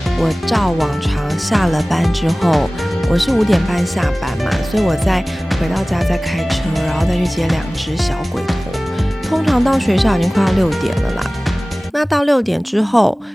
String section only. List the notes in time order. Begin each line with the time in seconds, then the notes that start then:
0.06 F3 G3 C4 G4
4.03 E3 D4
6.01 A4
8.00 F3 G3 G4
9.98 A#3